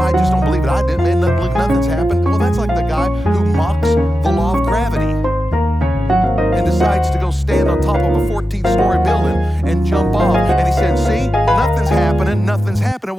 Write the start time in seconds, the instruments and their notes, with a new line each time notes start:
Already playing: fingered electric bass D#2
0.00 grand piano C4 C5 C6
0.13 grand piano F#3 F#4 F#5
0.26 fingered electric bass C2
0.41 grand piano D#3 D#4 D#5
0.70 grand piano C4 C5 C6
0.97 fingered electric bass F2, grand piano F3 F4 F5
1.27 grand piano C3 C4 C5
1.40 fingered electric bass A#1
1.55 grand piano G#3 G#4 G#5
1.69 grand piano C#3 C#4 C#5
1.97 grand piano F3 F4 F5
2.11 fingered electric bass F2
2.26 grand piano C#4 C#5 C#6
2.40 grand piano G#3 G#4 G#5
2.53 fingered electric bass A#1
2.69 grand piano F3 F4 F5
2.97 grand piano C#4 C#5 C#6
3.24 fingered electric bass F2, grand piano G#3 G#4 G#5
3.54 grand piano C#3 C#4 C#5
3.68 fingered electric bass D#2
3.83 grand piano A#3 A#4 A#5
3.97 grand piano C#3 C#4 C#5
4.25 grand piano G3 G4 G5
4.39 fingered electric bass A#1
4.54 grand piano C#4 C#5 C#6
4.67 grand piano A#3 A#4 A#5
4.81 fingered electric bass G#1
4.96 grand piano D#3 D#4 D#5
5.24 grand piano C4 C5 C6
5.51 fingered electric bass D#2, grand piano A#3 A#4 A#5
5.81 grand piano C#3 C#4 C#5
5.94 fingered electric bass G#1
6.09 grand piano F#3 F#4 F#5
6.23 grand piano F#3 A#3 C4 F5
6.38 grand piano D#4 A#4 C5 D#5
6.52 grand piano F4 A#4 C5 F5
6.65 fingered electric bass D#2, grand piano F#3 A#3 C4 F4
6.80 grand piano F#4 C5 D#5 F#5
7.08 fingered electric bass C#2
7.50 grand piano F3 B3 C#4 D#4 G#4 A#4 C#5
7.66 grand piano D#4 A#4 B4 D#5
7.78 fingered electric bass C#2
7.94 grand piano F4 B4 C#5 F5
8.08 grand piano F3 A#3 B3 D#4
8.21 fingered electric bass G#1
8.64 grand piano F#3 A#3 C4 F4 A#4 C5 F5
8.79 grand piano F#4 C5 D#5 F#5
8.93 fingered electric bass D#2
9.07 grand piano G#4 D#5 F5 G#5
9.21 grand piano F#3 A#3 C4 F4
9.34 fingered electric bass D#2
9.63 grand piano F#3 C#4 F4
9.92 grand piano D#4 F#4 A#4 D#5
10.05 fingered electric bass G#1
10.19 grand piano F#3 A#3 C4 F4 A#4 C5 F5
10.34 grand piano G#4 D#5 F5 G#5
10.47 fingered electric bass C#2, grand piano F#4 C5 D#5 F#5
10.77 grand piano F4 B4 C#5 F5
10.90 grand piano A#3 B3 D#4 F4
11.05 grand piano F4 B4 C#5 F5
11.19 fingered electric bass G#1
11.34 grand piano G#4 D#5 F5 G#5
11.48 grand piano B4 F5 G#5 B5
11.61 fingered electric bass D2, grand piano A#4 D#5 F5 A#5
11.86 grand piano G#3 G5
11.90 grand piano B3 F4 G#4 D5 F5 G#5
12.32 fingered electric bass G#2
12.75 fingered electric bass G#2